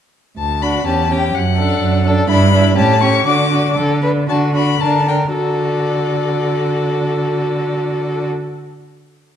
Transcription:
0.38 cello D2, violin A5
0.62 viola D4, violin F#4 B5
0.85 cello E2, viola C#4, violin G4 A5
1.10 viola C#4, violin G4 G5
1.34 cello F#2, violin F#5
1.58 viola D4, violin A4
1.81 cello F#2
2.06 viola D4, violin A4
2.28 cello G2, viola D4, violin E4 B5
2.53 viola D4, violin E4
2.77 cello A2, viola C#4, violin G4 A5
3.01 viola C#4, violin G4 C#6
3.26 cello D3, viola D4, violin F#4 D6
3.51 viola D4, violin F#4
3.76 cello D3, violin A4
4.02 viola D4, violin B4
4.28 cello D3, viola D4, violin F#4 A5
4.54 viola D4, violin F#4 B5
4.80 cello D3, viola D4, violin A#4 A5
5.06 viola D4, violin A#4 G5
5.35 cello D3, viola F#4, violin A4 D5

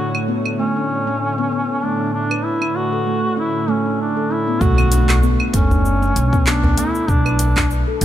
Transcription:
Already playing: analog synth pad A2 D3 A3 C#5, handpan D4, duduk F#4
0.15 claves
0.28 handpan B3
0.46 claves
0.59 handpan A3, duduk C#4
0.77 handpan D4
1.07 handpan C#4
1.38 handpan B3
1.52 handpan B3
1.82 handpan A3, duduk D4
2.14 duduk D4
2.31 handpan B4, claves
2.44 duduk E4
2.61 handpan D4, claves
2.76 duduk F#4
2.92 handpan A4
3.06 handpan A3
3.37 handpan C#4, duduk E4
3.68 handpan A3, duduk C#4
3.86 handpan D4
4.01 duduk D4
4.17 handpan A4
4.30 handpan C#4, duduk E4
4.48 handpan B3
4.61 upright bass B1, handpan A3, analog synth pad A3, duduk F#4, kick, impact, cabasa
4.78 cabasa, claves
4.92 handpan D4, closed hi-hat, djembe slap, cabasa
5.09 clap, djembe tone, cabasa, claves
5.23 handpan B3, cabasa
5.40 claves
5.53 upright bass F#1, handpan A3, duduk C#4, kick, closed hi-hat, djembe slap, djembe tone, cabasa
5.71 handpan D4, djembe bass, cabasa
5.85 cabasa
6.02 handpan C#4, djembe slap, cabasa
6.16 upright bass B1, closed hi-hat, cabasa
6.33 handpan B3, kick, cabasa
6.47 handpan B3, duduk D4, clap, cabasa
6.63 djembe tone, djembe bass
6.77 handpan A3, duduk E4, closed hi-hat, djembe tone, cabasa
6.95 cabasa
7.08 upright bass B1, duduk D4, kick, cabasa
7.26 handpan B4, cabasa, claves
7.39 closed hi-hat, djembe slap, cabasa
7.57 handpan D4, kick, clap, djembe tone, cabasa, claves
7.70 cabasa
7.88 handpan A4
8.01 upright bass F#1, handpan A3, closed hi-hat, djembe slap, djembe tone, cabasa

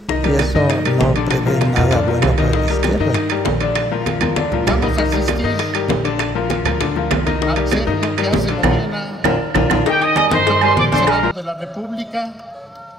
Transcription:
0.08 upright bass C2, grand piano D#3 D#4 D#5, high bongo, high conga
0.23 grand piano G3 G4 A#4, high bongo, high conga, high timbale
0.39 high bongo, high conga, high timbale, low timbale, claves
0.55 upright bass G2, grand piano D#3 D#4 D#5, high conga
0.70 high bongo, high conga, high timbale
0.85 grand piano G3 G4 A#4, high bongo, high conga, high timbale, claves
1.00 upright bass A#1, high bongo, low bongo, high conga, low timbale
1.16 grand piano D3 D4 D5, high bongo, high timbale
1.31 high bongo, high conga, high timbale, claves
1.46 grand piano F3 F4 A#4, high conga
1.61 high bongo, high conga, high timbale, low timbale
1.76 upright bass F2, grand piano F3 F4 A#4, high bongo, high conga, low conga, high timbale, claves
1.91 grand piano D3 D4 D5, high bongo, high conga, low conga, high timbale
2.08 grand piano F3 F4 A#4, high bongo, high conga
2.22 upright bass C2, high bongo, low bongo, high conga, high timbale, low timbale, claves
2.38 grand piano D#3 D#4 D#5, high bongo, high conga, high timbale
2.53 grand piano D#3 D#4 D#5, high bongo, high conga
2.68 grand piano G3 G4 A#4, high bongo, high conga, high timbale
2.83 high bongo, high conga, high timbale, low timbale, claves
2.99 upright bass G2, grand piano D#3 D#4 D#5, high conga
3.14 high bongo, high conga, high timbale
3.30 grand piano G3 G4 A#4, high bongo, high conga, high timbale, claves
3.45 upright bass A#1, high bongo, low bongo, high conga, low timbale
3.61 grand piano D3 D4 D5, high bongo, high timbale
3.75 high bongo, high conga, high timbale, claves
3.91 grand piano F3 F4 A#4, high conga
4.06 high bongo, high conga, high timbale, low timbale
4.20 upright bass D2, grand piano F3 F4 A#4, high bongo, high conga, high timbale, claves
4.36 grand piano D3 D4 D5, high bongo, high conga, high timbale
4.52 grand piano F3 F4 A#4, high bongo, low conga
4.67 upright bass C2, high bongo, low bongo, low conga, high timbale, low timbale, claves
4.82 grand piano D#3 D#4 D#5, high bongo, low conga, high timbale
4.98 grand piano D#3 D#4 D#5, high bongo, high conga
5.12 grand piano G3 G4 A#4, high bongo, high conga, high timbale
5.28 high bongo, high conga, high timbale, low timbale, claves
5.43 upright bass G2, grand piano D#3 D#4 D#5, high conga
5.59 high bongo, high conga, high timbale
5.74 grand piano G3 G4 A#4, high bongo, high conga, high timbale, claves
5.88 upright bass A#1, high bongo, low bongo, high conga, low timbale
6.04 grand piano D3 D4 D5, high bongo, high conga, high timbale
6.19 high bongo, high conga, high timbale, claves
6.35 grand piano F3 F4 A#4, high conga
6.50 high bongo, high conga, high timbale, low timbale
6.65 upright bass D2, grand piano F3 F4 A#4, high bongo, high conga, low conga, high timbale, claves
6.81 grand piano D3 D4 D5, high bongo, high conga, low conga, high timbale
6.96 grand piano F3 F4 A#4, high bongo, high conga
7.11 upright bass C2, high bongo, low bongo, high conga, high timbale, low timbale, claves
7.26 grand piano D#3 D#4 D#5, high bongo, high conga, high timbale
7.42 grand piano D#3 D#4 D#5, high bongo, high conga
7.56 grand piano G3 G4 A#4, high bongo, high conga, high timbale
7.71 high bongo, high conga, high timbale, low timbale, claves
7.87 upright bass G2, grand piano D#3 D#4 D#5, high conga
8.03 high bongo, high conga, high timbale
8.18 grand piano G3 G4 A#4, high bongo, high conga, high timbale, claves
8.33 upright bass A#1, high bongo, low bongo, high conga, low timbale
8.48 grand piano D3 D4 D5, high bongo, high conga, high timbale
8.63 upright bass A#1, grand piano D4 F4 A#4, low bongo, high conga, high timbale, claves
9.24 upright bass A#1, grand piano D4 F4 A#4, low bongo, high conga, high timbale, claves
9.54 upright bass A#1, grand piano D4 F4 A#4, low bongo, high conga, high timbale, claves
9.70 upright bass A#1, grand piano D4 F4 A#4, low bongo, high conga, high timbale, claves
9.86 grand piano D#3 D#4 D#5, trumpet section G4 G5, cowbell, high conga, low agogo
10.01 trumpet section D#5 D#6, high conga, low agogo
10.16 grand piano G3 G4 A#4, trumpet section D#5 D#6, cowbell, high conga, low agogo, claves
10.30 upright bass G2, grand piano D#3 D#4 D#5, trumpet section C5 C6, cowbell, high conga
10.47 cowbell, high conga, low agogo
10.61 grand piano G3 G4 A#4, trumpet section C5 C6, high conga, low agogo, claves
10.77 upright bass A#1, trumpet section D5 D6, cowbell, high conga
10.92 grand piano D3 D4 D5, trumpet section C5 C6, cowbell, high conga, low agogo
11.07 trumpet section A#4 A#5, cowbell, low agogo, claves
11.23 grand piano F3 F4 A#4, high conga

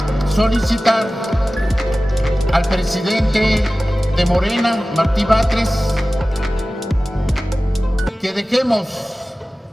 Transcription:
Already playing: detuned saw bass G1, tine electric piano G3 E4 A4 B4, ambient pad A4 E5 G5 B5
0.08 closed hi-hat, low woodblock
0.31 closed hi-hat
0.55 tine electric piano G3, synth bell F#6, closed hi-hat
0.61 tine electric piano E4 A4, kick, low woodblock
0.66 tine electric piano B4
0.78 closed hi-hat
0.86 clap
1.01 closed hi-hat
1.24 closed hi-hat
1.29 tine electric piano G3 E4, kick
1.33 detuned saw bass G1, tine electric piano A4 B4
1.47 closed hi-hat
1.56 detuned saw bass G1, synth bell A6
1.70 kick, closed hi-hat
1.79 clap
1.94 closed hi-hat, low woodblock
2.17 closed hi-hat
2.26 clap
2.41 tine electric piano G3, closed hi-hat
2.47 detuned saw bass G1, tine electric piano E4 A4, kick, low woodblock
2.52 tine electric piano B4
2.64 closed hi-hat
2.72 detuned saw bass E1, clap
2.87 closed hi-hat
3.10 tine electric piano G3, closed hi-hat
3.17 detuned saw bass G1, tine electric piano E4 A4, kick
3.22 tine electric piano B4
3.34 closed hi-hat
3.42 detuned saw bass G1
3.57 kick, closed hi-hat
3.65 clap
3.80 closed hi-hat, low woodblock
4.03 closed hi-hat
4.26 closed hi-hat
4.31 tine electric piano G3 E4, low woodblock
4.35 tine electric piano A4 B4, kick
4.50 closed hi-hat
4.58 clap
4.73 closed hi-hat
4.96 closed hi-hat
5.01 detuned saw bass G1, tine electric piano G3 E4, kick
5.06 tine electric piano A4 B4
5.20 closed hi-hat
5.28 detuned saw bass G1
5.43 kick, closed hi-hat
5.51 clap
5.66 closed hi-hat, low woodblock
5.90 closed hi-hat
5.98 clap
6.13 closed hi-hat
6.19 detuned saw bass G1, tine electric piano G3 E4 A4 B4, kick, low woodblock
6.31 tine electric piano G3 E4
6.36 tine electric piano A4 B4, closed hi-hat
6.44 detuned saw bass E1, clap
6.59 closed hi-hat
6.82 closed hi-hat
6.87 tine electric piano F#3 E4
6.91 detuned saw bass F#1, ambient pad A4 E5 F#5 C#6, tine electric piano A4, kick
7.06 closed hi-hat
7.14 detuned saw bass F#1
7.29 kick, closed hi-hat
7.37 clap
7.52 closed hi-hat, low woodblock
7.75 closed hi-hat
7.98 synth bell F#6, closed hi-hat
8.03 tine electric piano F#3

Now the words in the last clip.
solicitar al presidente de Morena, Martí Batres, que dejemos